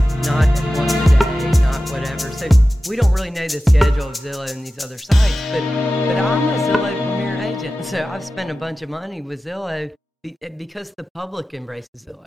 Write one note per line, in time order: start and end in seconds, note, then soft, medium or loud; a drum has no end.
0.00 2.48 C2 medium
0.00 2.48 D#3 medium
0.00 2.48 A3 medium
0.00 2.48 F4 medium
0.09 cabasa soft
0.23 cabasa medium
0.41 kick medium
0.41 cabasa soft
0.56 cabasa soft
0.75 cabasa soft
0.89 cabasa medium
1.06 kick loud
1.06 cabasa soft
1.21 cross-stick medium
1.21 cabasa soft
1.40 cabasa soft
1.53 kick loud
1.53 cabasa medium
1.72 cabasa soft
1.87 cabasa soft
2.05 cabasa soft
2.19 cabasa medium
2.38 cabasa soft
2.51 kick loud
2.51 cabasa soft
2.70 cabasa soft
2.84 cabasa medium
3.02 kick medium
3.02 cabasa soft
3.17 cabasa soft
3.35 cabasa soft
3.49 cabasa medium
3.67 kick loud
3.67 cabasa soft
3.81 kick loud
3.81 cross-stick medium
3.81 cabasa soft
4.00 cabasa soft
4.15 cabasa medium
4.33 cabasa soft
4.47 cabasa soft
4.66 cabasa soft
4.80 cabasa medium
4.98 cabasa soft
5.11 8.48 C3 medium
5.11 8.48 A#3 medium
5.11 8.48 D#4 medium
5.11 kick loud
5.11 crash medium
6.75 cross-stick medium